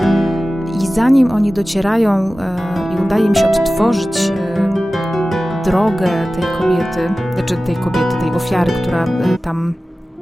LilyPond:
\new Staff \with { instrumentName = "Nylon-string guitar" } { \time 3/4 \key e \minor \tempo 4 = 77 << { e'2~ e'8 r8 | r4 e''4 d''4 | c''8 b'4 a'8 c''4 | r4 b'4 a'4 | } \\ { <e g b>2. | e16 e'16 g16 g'16 g16 e'16 g16 g'16 g16 e'16 g16 g'16 | e16 fis'16 a16 e'16 a16 fis'16 a16 e'16 a16 fis'16 a16 e'16 | b,16 dis'16 b16 fis16 b16 dis'16 b16 fis16 b16 dis'16 b16 fis16 | } >> }